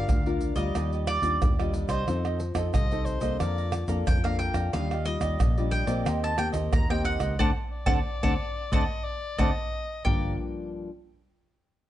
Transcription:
Already playing: nylon-string guitar D4 F4 A#4, mandolin F5
0.08 fingered electric bass D2, nylon-string guitar D3, cavaquinho G4 A#4 D5 F5, pandeiro, tamborim, shaker, surdo
0.26 nylon-string guitar D4 F4 A#4, cavaquinho A#4 D5 F5, pandeiro, shaker
0.41 pandeiro, shaker, surdo
0.56 fingered electric bass D2, nylon-string guitar G3 F4, cavaquinho A#4 D5 F5, mandolin D#5, pandeiro, shaker, surdo
0.75 fingered electric bass D#2, nylon-string guitar D#3, cavaquinho D4 G4 D5 D#5, pandeiro, tamborim, shaker, surdo
0.93 cavaquinho G4 D5 D#5, pandeiro, shaker
1.07 mandolin D5, pandeiro, tamborim, shaker
1.22 fingered electric bass D#2, nylon-string guitar G3 D4 F4, cavaquinho G4 D5, pandeiro, shaker, surdo
1.41 fingered electric bass D#2, nylon-string guitar A#2, pandeiro, tamborim, shaker, surdo
1.59 nylon-string guitar G3 D4 F4, cavaquinho G4 D5 D#5, pandeiro, tamborim, shaker
1.74 cavaquinho D4 G4 D5 D#5, pandeiro, shaker
1.89 fingered electric bass C2, cavaquinho G4 D5 D#5, mandolin C5, pandeiro, tamborim, shaker, surdo
2.08 fingered electric bass F2, nylon-string guitar F3 C4 D#4 A4, cavaquinho F4 A4 C5 D#5, pandeiro, tamborim, shaker, surdo
2.25 cavaquinho A4 C5 D#5, pandeiro, tamborim, shaker
2.40 muted cavaquinho stroke, pandeiro, shaker
2.55 fingered electric bass F2, nylon-string guitar C4 D#4 A4, cavaquinho A4 C5 D#5, pandeiro, tamborim, shaker, surdo
2.74 fingered electric bass C2, nylon-string guitar C3, cavaquinho F4 A4 C5 D#5, soprano saxophone D#5, pandeiro, tamborim, shaker, surdo
2.91 nylon-string guitar C4 D#4 A4, cavaquinho A4 C5 D#5, pandeiro, shaker
3.05 soprano saxophone C5, pandeiro, shaker, surdo
3.21 fingered electric bass C2, nylon-string guitar A#3 D4 A4, cavaquinho A4 C5 D#5, pandeiro, shaker, surdo
3.40 fingered electric bass F2, nylon-string guitar F3, cavaquinho A4 D5 F5 A#5, soprano saxophone D5, pandeiro, tamborim, shaker, surdo
3.58 cavaquinho D5 F5 A#5, pandeiro, shaker
3.72 muted cavaquinho stroke, pandeiro, tamborim, shaker
3.88 fingered electric bass F2, nylon-string guitar A#3 D4 A4, cavaquinho D5 F5 A#5, pandeiro, shaker, surdo
4.07 fingered electric bass F2, nylon-string guitar F3, mandolin G5, pandeiro, tamborim, shaker, surdo
4.24 nylon-string guitar A#3 D4 A4, cavaquinho D5 F5 A#5, mandolin F5, pandeiro, tamborim, shaker
4.38 cavaquinho A4 D5 F5 A#5, mandolin G5, pandeiro
4.54 fingered electric bass F2, cavaquinho D5 F5 A#5, pandeiro, tamborim, shaker, surdo
4.73 fingered electric bass D#2, nylon-string guitar D#3 G3 D4 F4, cavaquinho D4 G4 D5 D#5, mandolin F5, pandeiro, tamborim, shaker, surdo
4.91 cavaquinho G4 D5 D#5, pandeiro, tamborim, shaker
5.05 nylon-string guitar G3 F4, mandolin D#5, muted cavaquinho stroke, pandeiro, shaker
5.21 fingered electric bass D#2, cavaquinho G4 D5 D#5, pandeiro, tamborim, shaker, surdo
5.40 fingered electric bass A#1, nylon-string guitar A#2, cavaquinho D4 G4 D5 D#5, pandeiro, tamborim, shaker, surdo
5.57 nylon-string guitar G3 D4 F4, cavaquinho G4 D5 D#5, pandeiro, shaker
5.71 mandolin G5, pandeiro, shaker, surdo
5.87 fingered electric bass A#1, nylon-string guitar A#3 C4 G4, cavaquinho G4 D5 D#5, pandeiro, shaker, surdo
6.06 fingered electric bass D#2, nylon-string guitar D#3, cavaquinho D#4 A#4 C5 D#5, pandeiro, tamborim, shaker, surdo
6.23 cavaquinho A#4 C5 D#5, mandolin A5, pandeiro, shaker
6.38 nylon-string guitar A#3 C4 G4, mandolin G5, pandeiro, tamborim, shaker
6.52 fingered electric bass D#2, cavaquinho A#4 C5 D#5, pandeiro, shaker, surdo
6.73 fingered electric bass D#2, nylon-string guitar D#3, mandolin A#5, pandeiro, tamborim, shaker, surdo
6.89 nylon-string guitar A#3 C4 G4, cavaquinho A#4 C5 D#5, mandolin G5, pandeiro, tamborim, shaker
7.04 cavaquinho D#4 A#4 C5 D#5, mandolin F#5, pandeiro
7.19 fingered electric bass C#2, cavaquinho A#4 C5 D#5, pandeiro, tamborim, shaker, surdo
7.39 fingered electric bass D2, nylon-string guitar A3 C4 D4, cavaquinho A4 C5 D5, mandolin D5 F#5 A5, surdo
7.71 soprano saxophone D5
7.86 fingered electric bass D2, nylon-string guitar A3 C4 D4, cavaquinho A4 C5 D5, mandolin D5 F#5 A5, surdo
8.23 fingered electric bass D2, nylon-string guitar A3 C4 D4, cavaquinho A4 C5 D5, mandolin D5 F#5 A5, surdo
8.72 fingered electric bass D2, nylon-string guitar A3 C4 D4, cavaquinho A4 C5 D5, mandolin D5 F#5 A5, soprano saxophone D#5, surdo
9.04 soprano saxophone D5
9.38 fingered electric bass D2, nylon-string guitar A3 C4 D4, cavaquinho A4 C5 D5, mandolin D5 F#5 A5, soprano saxophone D#5, surdo
10.05 fingered electric bass G1, nylon-string guitar G2 F3 A#3 D4, cavaquinho G4 A#4 D5 F5, soprano saxophone D5, mandolin G5, surdo

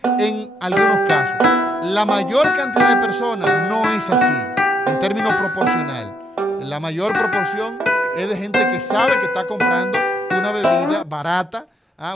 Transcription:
0.04 shamisen B3
0.72 shamisen G3
0.77 koto G4
1.09 koto F#4
1.40 shamisen B3, koto E4
2.09 shamisen C4
2.44 koto F#4
2.76 shamisen B3, koto G4
3.44 shamisen G3, koto F#4
3.84 koto E4
4.12 shamisen B3
4.21 koto F#4
4.57 koto G4
4.87 shamisen C4
5.19 koto G4
5.29 koto F#4
5.61 shamisen B3
5.66 koto E4
6.38 shamisen G3
7.09 koto G4
7.15 koto F#4
7.33 koto G4
7.80 shamisen E4
7.86 koto B4
8.31 koto G4
8.54 shamisen B3, koto C5
8.90 shamisen C4
8.99 koto C5
9.08 koto B4
9.60 shamisen B3, koto B4
9.94 koto G4
10.30 koto F#4
10.64 koto C4, shamisen E4
10.97 koto E4

